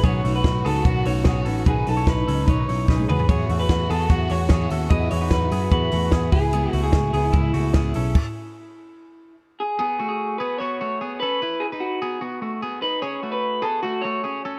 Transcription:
<<
  \new Staff \with { instrumentName = "Clean electric guitar" } { \time 4/4 \key e \major \tempo 4 = 148 cis''8. b'8. a'8 fis'8 cis''4 r8 | gis'8 a'8 b'4 cis''4. b'8 | cis''8. b'8. a'8 fis'8 cis''4 r8 | dis''8 cis''8 b'4 b'4. gis'8~ |
gis'8. gis'8. gis'8 e'2~ | e'2. r8 gis'8 | gis'8. gis'8. b'8 cis''4. b'8~ | b'8 gis'8 fis'4 r4. b'8 |
cis''8. b'8. a'8 fis'8 cis''4 r8 | }
  \new Staff \with { instrumentName = "Clean electric guitar" } { \time 4/4 \key e \major <b gis'>8 <a fis'>4 <b gis'>8 <b fis'>8 <a fis'>8 <b gis'>8 <cis' a'>8 | <dis' b'>8. <e' cis''>8. <cis' a'>8 <dis' b'>8 <e' cis''>8 <dis' b'>8 <b gis'>8 | <b gis'>8 <a fis'>4 <b gis'>8 <b fis'>8 <a fis'>8 <b gis'>8 <cis' a'>8 | <e' b'>8. <dis' b'>8. <b gis'>8 <b fis'>8 <a fis'>8 <b gis'>8 <e' b'>8 |
<b gis'>8 <a fis'>4 <b gis'>8 <gis e'>8 <a fis'>8 <b gis'>8 <cis' a'>8 | r1 | <b gis'>8 <a fis'>4 <b gis'>8 <b fis'>8 <a fis'>8 <b gis'>8 <cis' a'>8 | <e' b'>8. <dis' b'>8. <b gis'>8 <b fis'>8 <a fis'>8 <b gis'>8 <dis' b'>8 |
<cis' gis'>8 <a fis'>4 <b gis'>8 <a fis'>8 <a fis'>8 <cis' gis'>8 <cis' a'>8 | }
  \new Staff \with { instrumentName = "Violin section" } { \time 4/4 \key e \major fis'1~ | fis'4 dis'2 gis'8 fis'8~ | fis'1~ | fis'2.~ fis'8 e'8~ |
e'4 e'2 cis'4 | r1 | r1 | r1 |
r1 | }
  \new Staff \with { instrumentName = "Steel-string acoustic guitar" } { \time 4/4 \key e \major <b, dis fis cis' dis' b'>8 <fis cis' dis' b'>8 <fis cis' dis' b'>8 <fis cis' dis' b'>8 <b, dis fis cis' dis' b'>8 <fis cis' dis' b'>8 <fis cis' dis' b'>8 <fis cis' dis' b'>8 | <b, dis fis cis' dis' b'>8 <fis cis' dis' b'>8 <fis cis' dis' b'>8 <fis cis' dis' b'>8 <b, dis fis cis' dis' b'>8 <fis cis' dis' b'>8 <fis cis' dis' b'>8 <b e' gis'>8 | <e fis b e' gis'>8 <b e' gis'>8 <fis b e' gis'>8 <b e' gis'>8 <e fis b e' gis'>8 <b e' gis'>8 <fis b e' gis'>8 <b e' gis'>8 | <e fis b e' gis'>8 <b e' gis'>8 <fis b e' gis'>8 <b e' gis'>8 <e fis b e' gis'>8 <b e' gis'>8 <fis b e' gis'>8 <b e' gis'>8 |
<cis gis b e' gis'>8 <b e' gis'>8 <gis b e' gis'>8 <b e' gis'>8 <cis gis b e' gis'>8 <b e' gis'>8 <gis b e' gis'>8 <b e' gis'>8 | r1 | r1 | r1 |
r1 | }
  \new Staff \with { instrumentName = "Picked electric bass" } { \clef bass \time 4/4 \key e \major b,,8 b,,8 b,,8 cis,8 b,,8 b,,8 b,,8 a,,8 | b,,8 b,,8 b,,8 cis,8 b,,8 b,,8 b,,8 e,8~ | e,8 e,8 e,8 e,8 e,8 e,8 e,8 dis,8 | e,8 e,8 e,8 fis,8 e,8 e,8 e,8 cis,8~ |
cis,8 cis,8 cis,8 cis,8 cis,8 cis,8 cis,8 b,,8 | r1 | r1 | r1 |
r1 | }
  \new DrumStaff \with { instrumentName = "Drums" } \drummode { \time 4/4 <hhp bd cymr>8 hho8 <hhp bd cymr sn>8 hho8 <hhp bd cymr>8 hho8 <bd cymr sn>8 hho8 | <hhp bd cymr>8 hho8 <bd cymr sn>8 hho8 <hhp bd cymr>8 hho8 <bd sn>16 tommh16 toml16 tomfh16 | <hhp bd cymr>8 hho8 <hhp bd cymr sn>8 hho8 <hhp bd cymr>8 hho8 <hhp bd cymr sn>8 hho8 | <hhp bd cymr>8 hho8 <hhp bd cymr sn>8 hho8 <hhp bd cymr>8 hho8 <bd cymr sn>8 <hho bd>8 |
<hhp cymr>8 hho8 <hhp bd cymr sn>8 hho8 <hhp bd cymr>8 hho8 <bd cymr sn>8 hho8 | <cymc bd>4 r4 r4 r4 | r4 r4 r4 r4 | r4 r4 r4 r4 |
r4 r4 r4 r4 | }
>>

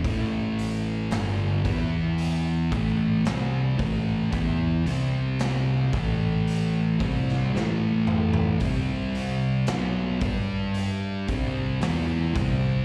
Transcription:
<<
  \new Staff \with { instrumentName = "Distorted electric guitar" } { \clef bass \time 4/4 \key a \dorian \tempo 4 = 56 <a, e a>4 <g, d g>8 <e b e'>4 <a, e a>8 <c g c'>8 <a, e a>8 | <e b e'>8 <c g c'>4 <a, e a>4 <c g c'>8 <a, e a>4 | <c g c'>4 <b, fis b>8 <g d' g'>4 <c g c'>8 <e b e'>8 <c g c'>8 | }
  \new Staff \with { instrumentName = "Distorted electric guitar" } { \clef bass \time 4/4 \key a \dorian <a, e a>4 <g, d g>8 <e b e'>4 <a, e a>8 <c g c'>8 <a, e a>8 | <e b e'>8 <c g c'>4 <a, e a>4 <c g c'>8 <a, e a>4 | <c g c'>4 <b, fis b>8 <g d' g'>4 <c g c'>8 <e b e'>8 <c g c'>8 | }
  \new Staff \with { instrumentName = "Fingered electric bass" } { \clef bass \time 4/4 \key a \dorian a,,4 g,,8 e,4 a,,8 c,8 a,,8 | e,8 c,4 a,,4 c,8 a,,4 | c,4 b,,8 g,4 c,8 e,8 c,8 | }
  \new DrumStaff \with { instrumentName = "Drums" } \drummode { \time 4/4 <hho bd>8 hho8 <hho sn>8 <hho bd>8 hho8 <hho bd>8 <hho sn>8 <hho bd>8 | <hho bd>8 hho8 <hho sn>8 <hho bd>8 hho8 <hho bd>16 sn16 sn8 toml16 tomfh16 | <hho bd>8 hho8 <hho sn>8 <hho bd>8 hho8 <hho bd>8 <hho sn>8 <hho bd>8 | }
>>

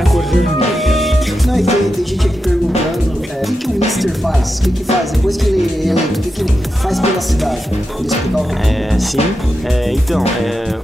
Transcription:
<<
  \new Staff \with { instrumentName = "Tonewheel organ" } { \time 4/4 \key gis \dorian \tempo 4 = 112 gis'8 b'16 dis''4. r4. r16 | r1 | r1 | r1 |
r1 | }
  \new Staff \with { instrumentName = "Fingered electric bass" } { \clef bass \time 4/4 \key gis \dorian gis,,16 r16 b,,16 r8. dis,8 r16 gis,16 r16 fis,16 r16 gis,16 r16 fis,,16 | gis,,16 r8 b,,16 r8 dis,8 r16 gis,16 r16 dis,16 r16 b,,16 eis,,16 fis,,16 | r8 b,,16 r8. dis,8 r16 gis,16 r16 fis,16 r16 gis,16 r16 fis,,16 | gis,,16 r8 b,,16 r8 dis,8 r16 gis,16 r16 dis,16 r16 b,,16 eis,,16 fis,,16 |
gis,,16 r16 b,,16 r8. dis,8 r16 gis,16 r16 fis,16 r16 gis,16 r16 fis,,16 | }
  \new DrumStaff \with { instrumentName = "Drums" } \drummode { \time 4/4 <hh bd>16 hh16 <hh bd>16 hh16 sn16 hh16 <hho bd>16 hh16 <hh bd>16 <hh sn>16 <hh bd>16 hh16 sn16 hh16 hh16 hh16 | <hh bd>8 <hh bd>16 hh16 sn8 <hh bd>16 hh16 hh16 sn16 hh16 hh16 sn16 hh16 hh16 hh16 | <hh bd>16 hh16 <hh bd>16 hh16 sn8 <hh bd>16 hh16 <hh bd>16 sn16 hh16 hh16 sn16 hh16 hh16 hh16 | <hh bd>16 hh16 <hh bd>16 hh16 sn8 <hh bd>16 hh16 hh16 sn16 hh16 hh16 sn8 hh16 hh16 |
<hh bd>8 <hh bd>16 hh16 sn16 hh16 <hho bd>16 hh16 <hh bd>16 hh16 <hh bd>16 hh16 sn16 hh16 hh16 hh16 | }
>>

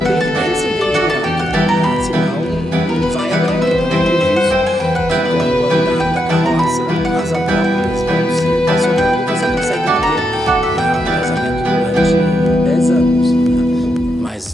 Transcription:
<<
  \new Staff \with { instrumentName = "Mandolin" } { \time 4/4 \key e \minor \tempo 4 = 202 fis''8 a''8 r4. d''8 fis''8 a''8 | g''8 fis''8 a''8 ais''8 b''4.~ b''16 r16 | r4. ais'8 b'8 d''8 fis''8 dis''8 | e''8 g'8 c''8 e''8 e''8 fis''8 g''8 gis''8 |
g''8 fis''8 e''8 d''8 e''8 r4. | g''8 fis''8 a''8 ais''8 b''4. fis''8 | e''8 fis''8 g''8 g''2~ g''8 | r4 a''8 fis''8 g''8 b'8 e''8 g''8 |
fis''8 g''8 a''8 ais''8 a''8 g''8 fis''8 e''8 | g''8 e''8 d''8 fis''8 g''4.~ g''16 r16 | g''1~ | g''1 | }
  \new Staff \with { instrumentName = "Fiddle" } { \time 4/4 \key e \minor a'1 | g'2.~ g'8 r8 | b'1 | c''1 |
b'1~ | b'2.~ b'8 r8 | b'1~ | b'1 |
a'1 | b'2.~ b'8 r8 | b'1~ | b'1 | }
  \new Staff \with { instrumentName = "Mandolin" } { \time 4/4 \key e \minor r4 <a fis' d'' fis''>8 r4. <a fis' d'' fis''>8 r8 | r4 <b e' b' g''>8 r4. <b e' b' g''>8 r8 | r4 <b e' b' g''>8 r4. <b e' b' g''>8 r8 | r4 <c' e' c'' g''>8 r4. <c' e' c'' g''>8 r8 |
r4 <b e' b' g''>8 r4. <b e' b' g''>8 r8 | r4 <b e' b' g''>8 r4. <b e' b' g''>8 r8 | r4 <b e' b' g''>8 r4. <b e' b' g''>8 r8 | r4 <b e' b' g''>8 r4. <b e' b' g''>8 r8 |
r4 <a fis' d'' fis''>8 r4. <a fis' d'' fis''>8 r8 | r4 <b e' b' g''>8 r4. <b e' b' g''>8 r8 | <b e' b' g''>1~ | <b e' b' g''>1 | }
  \new Staff \with { instrumentName = "Steel-string acoustic guitar" } { \time 4/4 \key e \minor << { r4 <d a d' fis'>8 <d' fis'>8 r4 <d a d' fis'>8 <d' fis'>8 | r4 <e g b e'>4 r4 <e g b e'>8 <b e'>8 | r4 <e g b e'>8 <b e'>8 r4 <e g b e'>4 | r4 <e g c' e'>8 <c' e'>8 r2 |
r4 <e g b e'>8 <b e'>8 r4 <e g b e'>8 <b e'>8 | r4 <e g b e'>8 <b e'>8 r4 <e g b e'>4 | r4 <e g b e'>4 r4 <e g b e'>8 <b e'>8 | r4 <e g b e'>4 r4 <e g b e'>8 <b e'>8 |
r4 <d a d' fis'>8 <d' fis'>8 r4 <d a d' fis'>4 | r4 <e g b e'>8 <b e'>8 r4 <e g b e'>4 | <e, b, e g b e'>1~ | <e, b, e g b e'>1 | } \\ { d2 a,2 | e,2 b,2 | e,2 b,2 | c2 g,4 fis,4 |
e,2 b,2 | e,2 b,2 | e,2 b,2 | e,2 b,2 |
d2 a,2 | e,2 b,2 | r1 | r1 | } >> }
>>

